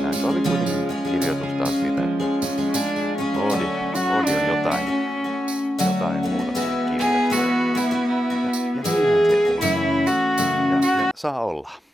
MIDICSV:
0, 0, Header, 1, 6, 480
1, 0, Start_track
1, 0, Tempo, 763359
1, 283, Time_signature, 4, 2, 24, 8
1, 6987, End_track
2, 0, Start_track
2, 0, Title_t, "Fiddle"
2, 0, Program_c, 0, 110
2, 4396, Note_on_c, 0, 68, 111
2, 4603, Note_on_c, 0, 66, 93
2, 4612, Note_off_c, 0, 68, 0
2, 4883, Note_on_c, 0, 64, 82
2, 4892, Note_off_c, 0, 66, 0
2, 5070, Note_off_c, 0, 64, 0
2, 5074, Note_on_c, 0, 64, 74
2, 5434, Note_off_c, 0, 64, 0
2, 6987, End_track
3, 0, Start_track
3, 0, Title_t, "Cello"
3, 0, Program_c, 1, 42
3, 1685, Note_on_c, 1, 61, 56
3, 1728, Note_on_c, 1, 62, 87
3, 1738, Note_off_c, 1, 61, 0
3, 2000, Note_off_c, 1, 62, 0
3, 2003, Note_on_c, 1, 61, 83
3, 2483, Note_on_c, 1, 66, 95
3, 2493, Note_off_c, 1, 61, 0
3, 2671, Note_on_c, 1, 62, 100
3, 2681, Note_off_c, 1, 66, 0
3, 2950, Note_on_c, 1, 61, 85
3, 2959, Note_off_c, 1, 62, 0
3, 3636, Note_off_c, 1, 61, 0
3, 3921, Note_on_c, 1, 59, 94
3, 5537, Note_off_c, 1, 59, 0
3, 5566, Note_on_c, 1, 68, 122
3, 6020, Note_off_c, 1, 68, 0
3, 6041, Note_on_c, 1, 64, 109
3, 6328, Note_on_c, 1, 66, 98
3, 6338, Note_off_c, 1, 64, 0
3, 6807, Note_off_c, 1, 66, 0
3, 6809, Note_on_c, 1, 66, 106
3, 6987, Note_off_c, 1, 66, 0
3, 6987, End_track
4, 0, Start_track
4, 0, Title_t, "Twelve-string acoustic guitar"
4, 0, Program_c, 2, 25
4, 0, Note_on_c, 2, 49, 83
4, 0, Note_on_c, 2, 56, 84
4, 0, Note_on_c, 2, 61, 85
4, 0, Note_on_c, 2, 65, 96
4, 0, Note_on_c, 2, 68, 97
4, 68, Note_off_c, 2, 56, 0
4, 76, Note_off_c, 2, 61, 0
4, 76, Note_on_c, 2, 56, 64
4, 79, Note_off_c, 2, 65, 0
4, 82, Note_off_c, 2, 49, 0
4, 83, Note_on_c, 2, 61, 71
4, 87, Note_on_c, 2, 65, 71
4, 88, Note_off_c, 2, 68, 0
4, 96, Note_on_c, 2, 68, 77
4, 177, Note_off_c, 2, 68, 0
4, 180, Note_off_c, 2, 56, 0
4, 183, Note_off_c, 2, 61, 0
4, 185, Note_off_c, 2, 65, 0
4, 185, Note_on_c, 2, 68, 53
4, 193, Note_on_c, 2, 65, 56
4, 197, Note_on_c, 2, 61, 46
4, 278, Note_off_c, 2, 61, 0
4, 278, Note_on_c, 2, 49, 87
4, 281, Note_off_c, 2, 65, 0
4, 281, Note_off_c, 2, 68, 0
4, 281, Note_on_c, 2, 56, 90
4, 286, Note_on_c, 2, 61, 95
4, 288, Note_on_c, 2, 65, 101
4, 289, Note_on_c, 2, 68, 97
4, 552, Note_off_c, 2, 56, 0
4, 559, Note_off_c, 2, 61, 0
4, 559, Note_on_c, 2, 56, 64
4, 562, Note_off_c, 2, 49, 0
4, 562, Note_off_c, 2, 65, 0
4, 566, Note_on_c, 2, 61, 60
4, 567, Note_off_c, 2, 68, 0
4, 569, Note_on_c, 2, 65, 73
4, 577, Note_on_c, 2, 68, 69
4, 651, Note_off_c, 2, 68, 0
4, 658, Note_on_c, 2, 68, 56
4, 661, Note_off_c, 2, 56, 0
4, 661, Note_off_c, 2, 65, 0
4, 665, Note_off_c, 2, 61, 0
4, 669, Note_on_c, 2, 65, 49
4, 675, Note_on_c, 2, 61, 45
4, 761, Note_off_c, 2, 61, 0
4, 761, Note_off_c, 2, 68, 0
4, 763, Note_off_c, 2, 65, 0
4, 763, Note_on_c, 2, 49, 75
4, 766, Note_on_c, 2, 56, 77
4, 768, Note_on_c, 2, 61, 90
4, 771, Note_on_c, 2, 65, 74
4, 773, Note_on_c, 2, 68, 81
4, 1035, Note_off_c, 2, 56, 0
4, 1042, Note_on_c, 2, 56, 72
4, 1044, Note_off_c, 2, 49, 0
4, 1044, Note_off_c, 2, 61, 0
4, 1048, Note_off_c, 2, 65, 0
4, 1049, Note_off_c, 2, 68, 0
4, 1051, Note_on_c, 2, 61, 64
4, 1056, Note_on_c, 2, 65, 71
4, 1060, Note_on_c, 2, 68, 68
4, 1374, Note_off_c, 2, 68, 0
4, 1381, Note_off_c, 2, 65, 0
4, 1381, Note_on_c, 2, 68, 55
4, 1383, Note_off_c, 2, 56, 0
4, 1388, Note_off_c, 2, 61, 0
4, 1389, Note_on_c, 2, 65, 54
4, 1399, Note_on_c, 2, 61, 43
4, 1521, Note_off_c, 2, 61, 0
4, 1521, Note_on_c, 2, 56, 57
4, 1523, Note_off_c, 2, 68, 0
4, 1527, Note_off_c, 2, 65, 0
4, 1529, Note_on_c, 2, 61, 65
4, 1534, Note_on_c, 2, 65, 55
4, 1538, Note_on_c, 2, 68, 66
4, 1613, Note_off_c, 2, 68, 0
4, 1620, Note_off_c, 2, 65, 0
4, 1621, Note_on_c, 2, 68, 53
4, 1623, Note_off_c, 2, 56, 0
4, 1626, Note_off_c, 2, 61, 0
4, 1627, Note_on_c, 2, 65, 46
4, 1638, Note_on_c, 2, 61, 38
4, 1721, Note_off_c, 2, 65, 0
4, 1722, Note_off_c, 2, 68, 0
4, 1723, Note_on_c, 2, 56, 79
4, 1729, Note_on_c, 2, 65, 87
4, 1729, Note_on_c, 2, 68, 101
4, 1731, Note_off_c, 2, 61, 0
4, 1992, Note_off_c, 2, 56, 0
4, 1999, Note_on_c, 2, 56, 64
4, 2004, Note_on_c, 2, 61, 66
4, 2005, Note_off_c, 2, 65, 0
4, 2007, Note_off_c, 2, 68, 0
4, 2012, Note_on_c, 2, 65, 74
4, 2017, Note_on_c, 2, 68, 70
4, 2095, Note_off_c, 2, 68, 0
4, 2102, Note_off_c, 2, 56, 0
4, 2103, Note_on_c, 2, 68, 57
4, 2104, Note_off_c, 2, 61, 0
4, 2105, Note_off_c, 2, 65, 0
4, 2113, Note_on_c, 2, 65, 45
4, 2121, Note_on_c, 2, 61, 43
4, 2203, Note_off_c, 2, 68, 0
4, 2208, Note_off_c, 2, 65, 0
4, 2210, Note_on_c, 2, 50, 96
4, 2211, Note_off_c, 2, 61, 0
4, 2214, Note_on_c, 2, 54, 76
4, 2215, Note_on_c, 2, 57, 76
4, 2218, Note_on_c, 2, 61, 90
4, 2221, Note_on_c, 2, 66, 92
4, 2473, Note_off_c, 2, 54, 0
4, 2481, Note_on_c, 2, 54, 58
4, 2482, Note_off_c, 2, 57, 0
4, 2486, Note_off_c, 2, 61, 0
4, 2487, Note_off_c, 2, 50, 0
4, 2489, Note_on_c, 2, 57, 61
4, 2491, Note_off_c, 2, 66, 0
4, 2494, Note_on_c, 2, 61, 69
4, 2499, Note_on_c, 2, 66, 68
4, 2679, Note_off_c, 2, 54, 0
4, 2681, Note_off_c, 2, 57, 0
4, 2684, Note_on_c, 2, 50, 82
4, 2685, Note_off_c, 2, 66, 0
4, 2687, Note_on_c, 2, 54, 74
4, 2688, Note_on_c, 2, 57, 80
4, 2689, Note_off_c, 2, 61, 0
4, 2693, Note_on_c, 2, 66, 86
4, 2956, Note_off_c, 2, 54, 0
4, 2960, Note_off_c, 2, 57, 0
4, 2964, Note_on_c, 2, 54, 64
4, 2965, Note_off_c, 2, 50, 0
4, 2968, Note_on_c, 2, 57, 60
4, 2969, Note_off_c, 2, 66, 0
4, 2979, Note_on_c, 2, 61, 62
4, 2981, Note_on_c, 2, 66, 68
4, 3052, Note_off_c, 2, 66, 0
4, 3060, Note_on_c, 2, 66, 55
4, 3063, Note_off_c, 2, 61, 0
4, 3064, Note_off_c, 2, 54, 0
4, 3066, Note_off_c, 2, 57, 0
4, 3070, Note_on_c, 2, 61, 57
4, 3079, Note_on_c, 2, 57, 42
4, 3288, Note_off_c, 2, 66, 0
4, 3296, Note_off_c, 2, 61, 0
4, 3296, Note_on_c, 2, 66, 51
4, 3303, Note_off_c, 2, 57, 0
4, 3304, Note_on_c, 2, 61, 42
4, 3311, Note_on_c, 2, 57, 39
4, 3638, Note_off_c, 2, 57, 0
4, 3638, Note_on_c, 2, 50, 102
4, 3640, Note_off_c, 2, 61, 0
4, 3640, Note_off_c, 2, 66, 0
4, 3641, Note_on_c, 2, 54, 100
4, 3645, Note_on_c, 2, 57, 93
4, 3647, Note_on_c, 2, 61, 89
4, 3648, Note_on_c, 2, 66, 113
4, 3911, Note_off_c, 2, 54, 0
4, 3916, Note_off_c, 2, 57, 0
4, 3918, Note_on_c, 2, 54, 60
4, 3921, Note_off_c, 2, 50, 0
4, 3923, Note_on_c, 2, 57, 67
4, 3924, Note_off_c, 2, 61, 0
4, 3926, Note_off_c, 2, 66, 0
4, 3932, Note_on_c, 2, 61, 70
4, 3933, Note_on_c, 2, 66, 79
4, 4010, Note_off_c, 2, 66, 0
4, 4017, Note_off_c, 2, 61, 0
4, 4018, Note_on_c, 2, 66, 59
4, 4021, Note_off_c, 2, 54, 0
4, 4023, Note_off_c, 2, 57, 0
4, 4025, Note_on_c, 2, 61, 51
4, 4033, Note_on_c, 2, 57, 46
4, 4117, Note_on_c, 2, 52, 93
4, 4120, Note_off_c, 2, 66, 0
4, 4120, Note_on_c, 2, 56, 103
4, 4123, Note_off_c, 2, 57, 0
4, 4124, Note_off_c, 2, 61, 0
4, 4125, Note_on_c, 2, 59, 99
4, 4127, Note_on_c, 2, 64, 88
4, 4128, Note_on_c, 2, 66, 98
4, 4387, Note_off_c, 2, 56, 0
4, 4394, Note_on_c, 2, 56, 63
4, 4395, Note_off_c, 2, 59, 0
4, 4399, Note_off_c, 2, 64, 0
4, 4401, Note_off_c, 2, 52, 0
4, 4403, Note_on_c, 2, 59, 62
4, 4406, Note_off_c, 2, 66, 0
4, 4406, Note_on_c, 2, 64, 70
4, 4413, Note_on_c, 2, 66, 63
4, 4589, Note_off_c, 2, 56, 0
4, 4590, Note_off_c, 2, 59, 0
4, 4590, Note_off_c, 2, 64, 0
4, 4590, Note_on_c, 2, 52, 84
4, 4594, Note_off_c, 2, 66, 0
4, 4596, Note_on_c, 2, 56, 74
4, 4598, Note_on_c, 2, 59, 95
4, 4598, Note_on_c, 2, 64, 84
4, 4602, Note_on_c, 2, 66, 88
4, 4865, Note_off_c, 2, 56, 0
4, 4873, Note_off_c, 2, 59, 0
4, 4873, Note_on_c, 2, 56, 82
4, 4877, Note_off_c, 2, 52, 0
4, 4877, Note_off_c, 2, 64, 0
4, 4880, Note_on_c, 2, 59, 67
4, 4881, Note_off_c, 2, 66, 0
4, 4885, Note_on_c, 2, 64, 75
4, 4889, Note_on_c, 2, 66, 78
4, 4966, Note_off_c, 2, 66, 0
4, 4972, Note_off_c, 2, 64, 0
4, 4974, Note_on_c, 2, 66, 76
4, 4978, Note_off_c, 2, 56, 0
4, 4980, Note_on_c, 2, 64, 62
4, 4982, Note_off_c, 2, 59, 0
4, 4989, Note_on_c, 2, 59, 56
4, 5212, Note_off_c, 2, 66, 0
4, 5220, Note_on_c, 2, 66, 63
4, 5222, Note_off_c, 2, 64, 0
4, 5226, Note_off_c, 2, 59, 0
4, 5228, Note_on_c, 2, 64, 52
4, 5234, Note_on_c, 2, 59, 41
4, 5558, Note_off_c, 2, 59, 0
4, 5559, Note_off_c, 2, 64, 0
4, 5560, Note_on_c, 2, 52, 80
4, 5561, Note_off_c, 2, 66, 0
4, 5564, Note_on_c, 2, 56, 91
4, 5566, Note_on_c, 2, 59, 88
4, 5566, Note_on_c, 2, 64, 98
4, 5573, Note_on_c, 2, 66, 91
4, 5834, Note_off_c, 2, 56, 0
4, 5839, Note_off_c, 2, 59, 0
4, 5842, Note_off_c, 2, 52, 0
4, 5842, Note_on_c, 2, 56, 68
4, 5843, Note_off_c, 2, 64, 0
4, 5846, Note_off_c, 2, 66, 0
4, 5846, Note_on_c, 2, 59, 68
4, 5851, Note_on_c, 2, 64, 75
4, 5854, Note_on_c, 2, 66, 72
4, 5934, Note_off_c, 2, 66, 0
4, 5942, Note_on_c, 2, 66, 54
4, 5943, Note_off_c, 2, 56, 0
4, 5944, Note_off_c, 2, 64, 0
4, 5945, Note_off_c, 2, 59, 0
4, 5952, Note_on_c, 2, 64, 50
4, 5961, Note_on_c, 2, 59, 47
4, 6042, Note_on_c, 2, 42, 90
4, 6043, Note_off_c, 2, 66, 0
4, 6046, Note_off_c, 2, 59, 0
4, 6046, Note_on_c, 2, 49, 91
4, 6047, Note_off_c, 2, 64, 0
4, 6047, Note_on_c, 2, 52, 90
4, 6048, Note_on_c, 2, 57, 87
4, 6050, Note_on_c, 2, 66, 86
4, 6051, Note_on_c, 2, 61, 101
4, 6319, Note_off_c, 2, 52, 0
4, 6323, Note_off_c, 2, 57, 0
4, 6324, Note_off_c, 2, 42, 0
4, 6326, Note_off_c, 2, 49, 0
4, 6327, Note_on_c, 2, 52, 52
4, 6328, Note_off_c, 2, 61, 0
4, 6328, Note_off_c, 2, 66, 0
4, 6331, Note_on_c, 2, 57, 65
4, 6336, Note_on_c, 2, 61, 67
4, 6343, Note_on_c, 2, 66, 69
4, 6523, Note_off_c, 2, 57, 0
4, 6524, Note_on_c, 2, 42, 86
4, 6525, Note_off_c, 2, 52, 0
4, 6527, Note_off_c, 2, 66, 0
4, 6528, Note_off_c, 2, 61, 0
4, 6529, Note_on_c, 2, 49, 80
4, 6531, Note_on_c, 2, 57, 74
4, 6533, Note_on_c, 2, 52, 73
4, 6535, Note_on_c, 2, 61, 83
4, 6535, Note_on_c, 2, 66, 82
4, 6794, Note_off_c, 2, 52, 0
4, 6801, Note_off_c, 2, 57, 0
4, 6801, Note_on_c, 2, 52, 72
4, 6805, Note_off_c, 2, 42, 0
4, 6806, Note_off_c, 2, 61, 0
4, 6808, Note_off_c, 2, 49, 0
4, 6809, Note_on_c, 2, 57, 63
4, 6810, Note_off_c, 2, 66, 0
4, 6813, Note_on_c, 2, 61, 73
4, 6817, Note_on_c, 2, 66, 75
4, 6891, Note_off_c, 2, 66, 0
4, 6899, Note_off_c, 2, 61, 0
4, 6899, Note_on_c, 2, 66, 57
4, 6903, Note_off_c, 2, 52, 0
4, 6905, Note_off_c, 2, 57, 0
4, 6907, Note_on_c, 2, 61, 53
4, 6913, Note_on_c, 2, 57, 52
4, 6916, Note_on_c, 2, 52, 47
4, 6987, Note_off_c, 2, 52, 0
4, 6987, Note_off_c, 2, 57, 0
4, 6987, Note_off_c, 2, 61, 0
4, 6987, Note_off_c, 2, 66, 0
4, 6987, End_track
5, 0, Start_track
5, 0, Title_t, "Steel-string acoustic guitar"
5, 0, Program_c, 3, 25
5, 0, Note_on_c, 3, 53, 77
5, 0, Note_on_c, 3, 56, 60
5, 0, Note_on_c, 3, 61, 62
5, 0, Note_on_c, 3, 68, 60
5, 78, Note_off_c, 3, 61, 0
5, 80, Note_on_c, 3, 61, 53
5, 174, Note_off_c, 3, 56, 0
5, 181, Note_on_c, 3, 56, 58
5, 278, Note_off_c, 3, 53, 0
5, 286, Note_on_c, 3, 53, 81
5, 415, Note_off_c, 3, 56, 0
5, 423, Note_on_c, 3, 56, 59
5, 554, Note_off_c, 3, 61, 0
5, 561, Note_on_c, 3, 61, 52
5, 653, Note_off_c, 3, 56, 0
5, 661, Note_on_c, 3, 56, 63
5, 752, Note_off_c, 3, 61, 0
5, 759, Note_on_c, 3, 61, 58
5, 893, Note_off_c, 3, 68, 0
5, 901, Note_on_c, 3, 68, 62
5, 1035, Note_off_c, 3, 61, 0
5, 1042, Note_on_c, 3, 61, 53
5, 1135, Note_off_c, 3, 56, 0
5, 1142, Note_on_c, 3, 56, 52
5, 1233, Note_off_c, 3, 53, 0
5, 1240, Note_on_c, 3, 53, 73
5, 1373, Note_off_c, 3, 56, 0
5, 1380, Note_on_c, 3, 56, 60
5, 1516, Note_off_c, 3, 61, 0
5, 1523, Note_on_c, 3, 61, 51
5, 1616, Note_off_c, 3, 56, 0
5, 1623, Note_on_c, 3, 56, 59
5, 1723, Note_off_c, 3, 61, 0
5, 1857, Note_off_c, 3, 68, 0
5, 1864, Note_on_c, 3, 68, 52
5, 2002, Note_on_c, 3, 61, 59
5, 2093, Note_off_c, 3, 56, 0
5, 2101, Note_on_c, 3, 56, 60
5, 2258, Note_off_c, 3, 53, 0
5, 2258, Note_off_c, 3, 56, 0
5, 2259, Note_off_c, 3, 61, 0
5, 2260, Note_off_c, 3, 68, 0
5, 6987, End_track
6, 0, Start_track
6, 0, Title_t, "Drums"
6, 80, Note_on_c, 9, 54, 71
6, 143, Note_off_c, 9, 54, 0
6, 283, Note_on_c, 9, 54, 25
6, 346, Note_off_c, 9, 54, 0
6, 417, Note_on_c, 9, 54, 60
6, 480, Note_off_c, 9, 54, 0
6, 765, Note_on_c, 9, 54, 96
6, 828, Note_off_c, 9, 54, 0
6, 1039, Note_on_c, 9, 54, 78
6, 1102, Note_off_c, 9, 54, 0
6, 1521, Note_on_c, 9, 54, 82
6, 1584, Note_off_c, 9, 54, 0
6, 1620, Note_on_c, 9, 54, 28
6, 1683, Note_off_c, 9, 54, 0
6, 1723, Note_on_c, 9, 54, 93
6, 1786, Note_off_c, 9, 54, 0
6, 1862, Note_on_c, 9, 54, 29
6, 1925, Note_off_c, 9, 54, 0
6, 2199, Note_on_c, 9, 54, 71
6, 2262, Note_off_c, 9, 54, 0
6, 2486, Note_on_c, 9, 54, 64
6, 2548, Note_off_c, 9, 54, 0
6, 2684, Note_on_c, 9, 54, 85
6, 2746, Note_off_c, 9, 54, 0
6, 2965, Note_on_c, 9, 54, 60
6, 3028, Note_off_c, 9, 54, 0
6, 3445, Note_on_c, 9, 54, 67
6, 3508, Note_off_c, 9, 54, 0
6, 3643, Note_on_c, 9, 54, 77
6, 3706, Note_off_c, 9, 54, 0
6, 4129, Note_on_c, 9, 54, 64
6, 4192, Note_off_c, 9, 54, 0
6, 4407, Note_on_c, 9, 54, 54
6, 4470, Note_off_c, 9, 54, 0
6, 4607, Note_on_c, 9, 54, 74
6, 4670, Note_off_c, 9, 54, 0
6, 4888, Note_on_c, 9, 54, 60
6, 4951, Note_off_c, 9, 54, 0
6, 5366, Note_on_c, 9, 54, 77
6, 5429, Note_off_c, 9, 54, 0
6, 5567, Note_on_c, 9, 54, 82
6, 5630, Note_off_c, 9, 54, 0
6, 6051, Note_on_c, 9, 54, 73
6, 6113, Note_off_c, 9, 54, 0
6, 6332, Note_on_c, 9, 54, 62
6, 6395, Note_off_c, 9, 54, 0
6, 6525, Note_on_c, 9, 54, 81
6, 6588, Note_off_c, 9, 54, 0
6, 6806, Note_on_c, 9, 54, 76
6, 6869, Note_off_c, 9, 54, 0
6, 6987, End_track
0, 0, End_of_file